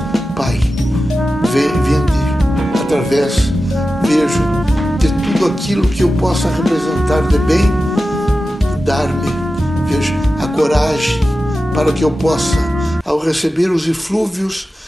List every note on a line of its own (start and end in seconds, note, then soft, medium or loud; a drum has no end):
0.00 0.79 E3 medium
0.00 0.77 G#3 medium
0.00 0.79 A#3 medium
0.00 0.42 C#4 medium
0.00 0.78 C#4 medium
0.14 snare loud
0.29 closed hi-hat soft
0.29 high conga medium
0.45 0.73 A#1 medium
0.45 closed hi-hat medium
0.45 low conga medium
0.62 kick loud
0.62 snare soft
0.62 closed hi-hat medium
0.76 1.33 B1 loud
0.76 1.56 F#3 medium
0.76 1.57 G#3 medium
0.76 1.57 C#4 medium
0.76 0.85 D4 medium
0.76 closed hi-hat loud
0.76 muted conga soft
0.85 1.61 D#4 loud
0.95 closed hi-hat soft
0.95 high conga medium
1.10 2.37 D#5 medium
1.10 closed hi-hat medium
1.15 1.48 D#4 medium
1.28 closed hi-hat medium
1.42 snare loud
1.42 muted conga soft
1.42 high conga medium
1.46 2.12 F#4 loud
1.59 closed hi-hat soft
1.59 muted conga soft
1.75 2.03 C#2 medium
1.75 closed hi-hat medium
1.75 high conga medium
1.75 low conga medium
1.92 closed hi-hat medium
1.92 low conga medium
2.07 2.63 C#2 loud
2.07 2.28 F#3 medium
2.07 2.28 G#3 medium
2.07 2.29 B3 medium
2.07 2.30 D#4 medium
2.07 2.44 D#4 loud
2.07 kick medium
2.07 closed hi-hat medium
2.24 muted conga soft
2.39 2.99 F#3 medium
2.39 2.99 G#3 medium
2.39 3.00 B3 medium
2.39 3.07 C#4 medium
2.39 3.00 D#4 medium
2.39 kick medium
2.39 closed hi-hat medium
2.39 high conga medium
2.57 2.73 F4 medium
2.57 2.73 A#4 medium
2.57 closed hi-hat soft
2.57 high conga medium
2.72 2.90 F#4 medium
2.72 2.90 B4 medium
2.72 3.67 B5 medium
2.72 snare loud
2.72 muted conga soft
2.90 3.36 G#4 medium
2.90 3.36 C#5 medium
2.90 closed hi-hat soft
2.90 muted conga soft
2.90 high conga medium
3.05 closed hi-hat medium
3.05 low conga medium
3.23 closed hi-hat medium
3.36 3.93 F#1 loud
3.36 4.17 F3 loud
3.36 4.17 G#3 medium
3.36 4.18 A#3 medium
3.36 4.18 C#4 loud
3.36 kick loud
3.36 closed hi-hat loud
3.54 closed hi-hat soft
3.54 high conga medium
3.70 4.08 C#4 medium
3.70 4.97 C#5 medium
3.70 closed hi-hat medium
3.88 closed hi-hat medium
4.02 snare loud
4.02 muted conga soft
4.02 high conga medium
4.07 4.63 F4 loud
4.20 closed hi-hat soft
4.20 muted conga soft
4.35 4.69 G#1 medium
4.35 snare soft
4.35 closed hi-hat medium
4.35 high conga medium
4.35 low conga medium
4.52 closed hi-hat medium
4.52 low conga medium
4.64 4.88 E3 medium
4.64 4.89 G#3 medium
4.64 4.74 D4 medium
4.64 closed hi-hat medium
4.64 muted conga soft
4.68 5.24 F#1 loud
4.68 4.89 A#3 medium
4.68 4.90 C#4 medium
4.68 kick medium
4.72 4.97 D#4 loud
4.85 closed hi-hat soft
4.85 muted conga soft
4.98 5.60 E3 medium
4.98 5.60 G#3 medium
4.98 5.61 A#3 medium
4.98 5.07 C4 medium
4.98 kick medium
4.98 closed hi-hat medium
4.98 high conga medium
5.03 5.61 C#4 medium
5.03 5.68 C#4 medium
5.17 closed hi-hat medium
5.17 high conga medium
5.35 snare loud
5.50 closed hi-hat soft
5.50 muted conga soft
5.50 high conga medium
5.65 closed hi-hat medium
5.65 low conga medium
5.83 kick medium
5.83 snare soft
5.83 closed hi-hat medium
5.97 6.54 B1 loud
5.97 6.77 F#3 medium
5.97 6.78 G#3 medium
5.97 6.79 C#4 medium
5.97 6.79 D#4 loud
5.97 closed hi-hat loud
5.97 muted conga soft
6.15 closed hi-hat soft
6.15 high conga medium
6.32 6.62 D#4 medium
6.32 closed hi-hat medium
6.49 closed hi-hat medium
6.60 6.68 F4 medium
6.60 high conga medium
6.66 7.31 F#4 loud
6.66 snare loud
6.80 muted conga soft
6.96 7.25 C#2 medium
6.96 closed hi-hat medium
6.96 high conga medium
6.96 low conga medium
7.13 closed hi-hat medium
7.13 low conga medium
7.27 7.86 C#2 loud
7.27 7.49 F#3 medium
7.27 7.50 G#3 medium
7.27 7.51 B3 medium
7.27 7.51 D#4 medium
7.27 7.92 F#4 medium
7.27 kick medium
7.27 closed hi-hat medium
7.27 muted conga soft
7.47 closed hi-hat soft
7.60 7.68 F3 medium
7.60 8.21 G#3 medium
7.60 8.22 B3 medium
7.60 8.22 D#4 medium
7.60 kick medium
7.60 closed hi-hat medium
7.60 high conga medium
7.67 8.24 F#3 medium
7.79 closed hi-hat medium
7.79 high conga medium
7.95 8.57 G#4 loud
7.95 snare loud
7.95 muted conga soft
8.13 closed hi-hat soft
8.13 muted conga soft
8.13 high conga medium
8.27 kick medium
8.27 closed hi-hat medium
8.27 low conga medium
8.47 snare soft
8.47 closed hi-hat medium
8.58 9.55 F#1 medium
8.58 8.89 F3 medium
8.58 8.90 G#3 medium
8.58 8.90 A#3 medium
8.58 8.91 C#4 medium
8.58 10.20 D#5 medium
8.58 kick loud
8.58 closed hi-hat medium
8.63 8.74 F#4 medium
8.78 high conga medium
8.88 8.96 E4 medium
8.94 9.59 F4 medium
8.94 closed hi-hat medium
9.10 9.49 F3 medium
9.10 9.50 G#3 medium
9.10 9.50 A#3 medium
9.10 9.51 C#4 medium
9.10 closed hi-hat medium
9.26 cross-stick loud
9.26 closed hi-hat medium
9.26 high conga medium
9.43 closed hi-hat soft
9.43 muted conga soft
9.58 9.87 F1 medium
9.58 10.43 D#4 medium
9.58 closed hi-hat medium
9.58 high conga medium
9.58 low conga medium
9.75 9.91 F3 medium
9.75 9.89 G#3 medium
9.75 9.90 A#3 medium
9.75 9.91 C#4 medium
9.75 closed hi-hat soft
9.75 low conga medium
9.89 10.19 F#1 loud
9.89 10.95 E3 medium
9.89 10.96 G#3 medium
9.89 10.96 A#3 medium
9.89 10.97 C#4 medium
9.89 closed hi-hat medium
9.89 muted conga soft
10.08 muted conga soft
10.23 10.39 G#1 medium
10.23 kick medium
10.23 closed hi-hat medium
10.23 high conga soft
10.41 10.59 C#4 medium
10.41 closed hi-hat soft
10.41 high conga medium
10.57 11.17 A#4 medium
10.57 muted fingered electric bass stroke soft
10.57 cross-stick loud
10.57 closed hi-hat medium
10.74 10.88 G#1 medium
10.74 kick medium
10.74 high conga medium
10.89 open hi-hat medium
10.89 low conga soft
11.08 11.20 A#1 medium
11.08 cross-stick soft
11.08 closed hi-hat soft
11.17 11.51 F#3 medium
11.17 11.24 A#4 medium
11.21 12.49 B1 medium
11.21 11.51 G#3 medium
11.21 11.52 C#4 medium
11.21 11.52 D#4 medium
11.21 11.57 G#4 medium
11.21 kick loud
11.21 closed hi-hat medium
11.39 closed hi-hat soft
11.39 high conga medium
11.55 11.94 F#4 medium
11.55 12.82 F5 medium
11.55 closed hi-hat medium
11.71 12.11 F#3 medium
11.71 12.11 G#3 medium
11.71 12.12 C#4 medium
11.71 12.12 D#4 medium
11.71 closed hi-hat soft
11.78 13.01 G#5 soft
11.87 cross-stick loud
11.87 closed hi-hat medium
11.87 high conga medium
12.05 muted conga soft
12.19 13.01 F4 medium
12.19 closed hi-hat medium
12.19 high conga medium
12.19 low conga medium
12.37 12.53 F#3 medium
12.37 12.51 G#3 medium
12.37 12.54 C#4 medium
12.37 12.53 D#4 medium
12.37 closed hi-hat soft
12.37 low conga medium
12.51 12.86 C#2 loud
12.51 12.59 F3 medium
12.51 13.01 G#3 medium
12.51 13.01 B3 medium
12.51 13.01 D#4 medium
12.51 13.01 B6 medium
12.51 kick medium
12.51 closed hi-hat medium
12.58 13.01 F#3 medium
12.69 closed hi-hat soft
12.75 13.01 D#6 soft
12.85 13.01 D#2 medium
12.85 closed hi-hat medium
12.85 high conga soft
12.94 13.01 F6 soft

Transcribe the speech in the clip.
Pai, vinde através, vejo de tudo aquilo que eu possa representar de bem, dar-me veja, a coragem para que eu possa, ao receber os eflúvios